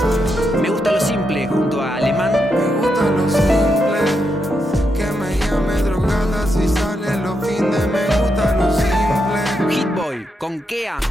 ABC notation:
X:1
M:4/4
L:1/8
Q:"Swing" 1/4=119
K:F
V:1 name="Grand piano"
A B c _e3 z2 | [_e=e] d c =B _B d e c | B3 z4 z | z4 z B c d |
_e =e f a2 z3 |]
V:2 name="Grand piano" clef=bass
[F,,A,]2 [F,G,A,_E] z C,,2 [F,G,A,E] z | C,,2 [E,B,CD] z [G,,,G,,]2 [E,B,CD] z | [G,,,G,,]2 [E,B,CD] z G,,,2 [E,B,CD] z | [F,,A,]2 [F,G,A,_E] z C,,2 [F,G,A,E] z |
C,,2 [F,G,A,_E] z C,,2 [F,G,A,E] z |]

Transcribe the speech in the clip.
Me gusta lo simple junto a Alemán. Me gusta lo simple. Que me llame drogada si sale los fines. Me gusta lo simple. Hitboy con Kea.